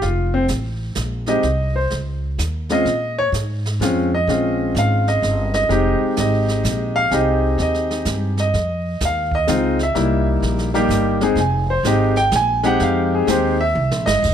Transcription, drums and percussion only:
0.02 brush sweep, snare
0.48 snare, hi-hat pedal
0.95 snare, hi-hat pedal
1.26 snare
1.43 brush sweep, snare
1.90 snare
2.39 snare, hi-hat pedal
2.69 snare
2.86 brush sweep, snare
3.34 snare, hi-hat pedal
3.65 snare
3.81 snare, hi-hat pedal
4.29 brush sweep, snare
4.76 snare, hi-hat pedal
5.07 snare
5.23 snare
5.54 snare
5.70 brush sweep, snare
6.17 snare, hi-hat pedal
6.48 snare
6.64 snare, hi-hat pedal
7.11 brush sweep, snare
7.58 snare
7.74 snare
7.91 snare
8.05 snare, hi-hat pedal
8.37 snare
8.54 brush sweep, snare
9.00 snare, hi-hat pedal
9.31 kick
9.47 snare, hi-hat pedal
9.79 snare
9.95 brush sweep, snare
10.43 snare
10.58 snare
10.74 snare
10.90 snare, hi-hat pedal
11.21 snare
11.36 brush sweep, snare
11.84 snare, hi-hat pedal
12.16 snare
12.31 snare, hi-hat pedal
12.63 snare
12.80 brush sweep, snare
13.27 snare, hi-hat pedal
13.91 snare
14.07 snare
14.23 brush sweep, kick, snare, crash

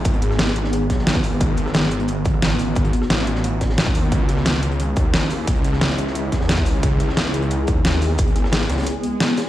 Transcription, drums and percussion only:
0.05 kick, closed hi-hat
0.13 closed hi-hat
0.22 closed hi-hat
0.31 cross-stick, snare
0.39 snare, closed hi-hat, open hi-hat
0.47 snare
0.56 closed hi-hat
0.64 snare
0.73 closed hi-hat
0.90 kick, snare, closed hi-hat
0.99 snare
1.07 snare, closed hi-hat
1.15 kick
1.24 closed hi-hat, open hi-hat
1.40 kick, closed hi-hat
1.57 cross-stick, closed hi-hat
1.66 cross-stick, snare
1.74 snare, closed hi-hat
1.91 cross-stick, closed hi-hat
2.00 closed hi-hat
2.08 closed hi-hat
2.25 kick, closed hi-hat
2.34 cross-stick
2.42 snare, closed hi-hat
2.59 closed hi-hat, open hi-hat
2.75 kick, closed hi-hat
2.85 closed hi-hat
2.93 closed hi-hat
3.02 cross-stick, snare
3.10 snare, closed hi-hat, open hi-hat
3.19 snare
3.27 closed hi-hat
3.35 snare
3.44 closed hi-hat
3.61 kick, snare, closed hi-hat
3.70 snare
3.78 snare, closed hi-hat
3.87 kick
3.95 closed hi-hat, open hi-hat
4.12 kick, closed hi-hat
4.29 cross-stick, closed hi-hat
4.37 cross-stick, snare
4.45 snare, closed hi-hat
4.63 cross-stick, closed hi-hat
4.71 closed hi-hat
4.80 closed hi-hat
4.96 kick, closed hi-hat
5.05 cross-stick
5.13 snare, closed hi-hat
5.30 closed hi-hat, open hi-hat
5.47 kick, closed hi-hat
5.56 closed hi-hat
5.64 closed hi-hat
5.73 cross-stick, snare
5.81 snare, closed hi-hat, open hi-hat
5.90 snare
5.98 closed hi-hat
6.07 snare
6.15 closed hi-hat
6.32 kick, snare, closed hi-hat
6.41 snare
6.49 snare, closed hi-hat
6.58 kick
6.66 closed hi-hat, open hi-hat
6.83 kick, closed hi-hat
7.00 cross-stick, closed hi-hat
7.09 cross-stick, snare
7.17 snare, closed hi-hat
7.34 closed hi-hat
7.42 closed hi-hat
7.51 closed hi-hat
7.67 kick, closed hi-hat
7.76 cross-stick
7.85 snare, closed hi-hat
8.02 closed hi-hat, open hi-hat
8.18 kick, closed hi-hat
8.28 closed hi-hat
8.36 cross-stick, closed hi-hat
8.44 cross-stick, snare
8.52 snare, closed hi-hat, open hi-hat
8.61 snare
8.69 snare, closed hi-hat
8.78 snare, closed hi-hat
8.82 snare, closed hi-hat
8.87 closed hi-hat
9.03 closed hi-hat
9.20 snare, closed hi-hat
9.37 snare, closed hi-hat, open hi-hat

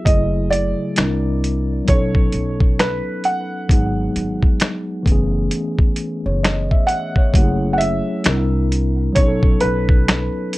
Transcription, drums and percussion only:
0.06 kick, closed hi-hat
0.53 closed hi-hat
0.96 finger snap, snare, closed hi-hat
1.44 closed hi-hat
1.88 kick, closed hi-hat
2.15 kick
2.32 closed hi-hat
2.60 kick
2.79 finger snap, snare, closed hi-hat
3.24 closed hi-hat
3.69 kick, closed hi-hat
4.16 closed hi-hat
4.43 kick
4.60 finger snap, snare, closed hi-hat
5.06 kick, closed hi-hat
5.51 closed hi-hat
5.79 kick
5.96 closed hi-hat
6.44 finger snap, snare, closed hi-hat
6.71 kick
6.88 closed hi-hat
7.16 kick
7.34 kick, closed hi-hat
7.81 closed hi-hat
8.24 finger snap, snare, closed hi-hat
8.72 closed hi-hat
9.16 kick, closed hi-hat
9.43 kick
9.61 closed hi-hat
9.89 kick
10.08 finger snap, snare, closed hi-hat
10.53 closed hi-hat

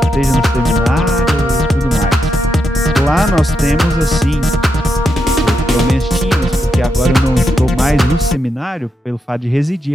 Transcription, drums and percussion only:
0.02 kick, closed hi-hat
0.13 closed hi-hat
0.23 open hi-hat
0.34 closed hi-hat
0.44 kick, clap, closed hi-hat
0.55 closed hi-hat
0.65 open hi-hat
0.76 closed hi-hat
0.86 kick, closed hi-hat
0.97 closed hi-hat
1.07 open hi-hat
1.18 closed hi-hat
1.28 kick, clap, closed hi-hat
1.39 closed hi-hat
1.49 open hi-hat
1.60 closed hi-hat
1.70 kick, closed hi-hat
1.81 closed hi-hat
1.91 open hi-hat
2.02 closed hi-hat
2.12 kick, clap, closed hi-hat
2.23 closed hi-hat
2.33 open hi-hat
2.44 closed hi-hat
2.54 kick, closed hi-hat
2.65 closed hi-hat
2.75 open hi-hat
2.86 closed hi-hat
2.96 kick, clap, closed hi-hat
3.07 closed hi-hat
3.17 open hi-hat
3.27 closed hi-hat
3.38 kick, closed hi-hat
3.48 closed hi-hat
3.59 open hi-hat
3.69 closed hi-hat
3.80 kick, clap, closed hi-hat
3.90 closed hi-hat
4.01 open hi-hat
4.11 closed hi-hat
4.22 kick, closed hi-hat
4.32 closed hi-hat
4.43 open hi-hat
4.53 closed hi-hat
4.64 kick, clap, closed hi-hat
4.74 closed hi-hat
4.85 open hi-hat
4.95 closed hi-hat
5.06 kick, snare, closed hi-hat
5.16 snare, closed hi-hat
5.27 snare, open hi-hat
5.37 snare, closed hi-hat
5.48 kick, snare, clap, closed hi-hat
5.58 closed hi-hat
5.69 snare, open hi-hat
5.79 snare, closed hi-hat
5.90 kick, closed hi-hat
6.00 closed hi-hat
6.11 open hi-hat
6.21 closed hi-hat
6.32 kick, clap, closed hi-hat
6.42 closed hi-hat
6.53 open hi-hat
6.63 closed hi-hat
6.74 kick, closed hi-hat
6.84 closed hi-hat
6.95 open hi-hat
7.05 closed hi-hat
7.16 kick, clap, closed hi-hat
7.26 closed hi-hat
7.37 open hi-hat
7.47 closed hi-hat
7.58 kick, closed hi-hat
7.68 closed hi-hat
7.79 open hi-hat
7.89 closed hi-hat
8.00 kick, clap, closed hi-hat
8.10 closed hi-hat
8.21 open hi-hat
8.31 closed hi-hat

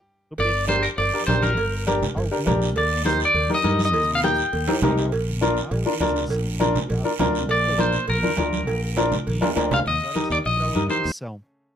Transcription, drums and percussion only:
0.38 cowbell, high conga, long guiro
0.68 cowbell, high conga, short guiro
0.83 short guiro
0.98 cowbell, high conga, long guiro
1.28 cowbell, high conga, low timbale, short guiro
1.42 high conga, short guiro
1.57 cowbell, high conga, long guiro
1.87 cowbell, high conga, short guiro
2.02 low conga, short guiro
2.17 cowbell, high conga, long guiro
2.47 cowbell, high conga, low conga, short guiro
2.62 short guiro
2.76 cowbell, long guiro
3.05 cowbell, high conga, short guiro
3.20 short guiro
3.35 cowbell, high conga, long guiro
3.50 high conga
3.64 cowbell, high conga, short guiro
3.79 high conga, short guiro
3.93 cowbell, high conga, long guiro
4.23 cowbell, high conga, short guiro
4.38 short guiro
4.53 cowbell, high conga, long guiro
4.68 high conga, high timbale
4.82 cowbell, high conga, low conga, low timbale, short guiro
4.98 low timbale, short guiro
5.12 cowbell, long guiro
5.42 cowbell, high conga, short guiro
5.57 short guiro
5.71 cowbell, high conga, long guiro
6.01 cowbell, high conga, low timbale, short guiro
6.16 short guiro
6.30 cowbell, high conga, long guiro
6.60 cowbell, high conga, short guiro
6.76 low conga, short guiro
6.90 cowbell, long guiro
7.19 cowbell, high conga, low conga, low timbale, short guiro
7.35 short guiro
7.49 cowbell, high conga, long guiro
7.78 cowbell, high conga, short guiro
7.93 short guiro
8.08 cowbell, long guiro
8.23 high conga
8.37 cowbell, high conga, low timbale, short guiro
8.53 high conga, short guiro
8.67 cowbell, high conga, long guiro
8.97 cowbell, high conga, high timbale, short guiro
9.12 low conga, short guiro
9.27 cowbell, high conga, long guiro
9.42 high conga, low timbale
9.57 cowbell, low timbale, short guiro
9.71 low conga, low timbale, short guiro
9.86 high conga, long guiro
10.16 high conga, short guiro
10.30 short guiro
10.45 high conga, long guiro
10.75 high conga, short guiro
10.90 short guiro
11.04 high conga, long guiro

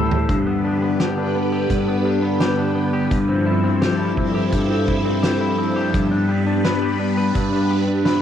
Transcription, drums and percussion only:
0.12 floor tom
0.29 kick, closed hi-hat
1.00 snare, closed hi-hat
1.70 kick, closed hi-hat
2.40 snare, closed hi-hat
3.11 kick, closed hi-hat
3.82 snare, closed hi-hat
4.17 kick
4.53 kick, closed hi-hat
4.88 kick
5.23 snare, closed hi-hat
5.94 kick, closed hi-hat
6.64 snare, closed hi-hat
7.35 kick, closed hi-hat
8.05 snare, closed hi-hat

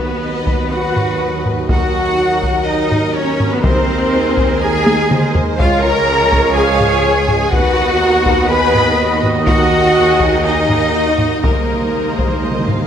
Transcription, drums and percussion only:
0.47 taiko
0.96 taiko low-mid
1.45 taiko low-mid
1.69 taiko
2.43 taiko
2.92 taiko low-mid
3.40 taiko low-mid
3.64 taiko
4.37 taiko
4.87 taiko high
5.11 taiko mid
5.35 taiko low
5.60 taiko
6.32 taiko
6.80 taiko low-mid
7.28 taiko low-mid
7.53 taiko
8.26 taiko
8.75 taiko low-mid
9.23 taiko low-mid
9.47 taiko
10.20 taiko
10.69 taiko low-mid
11.18 taiko low-mid
11.44 taiko
12.19 taiko
12.68 taiko low-mid

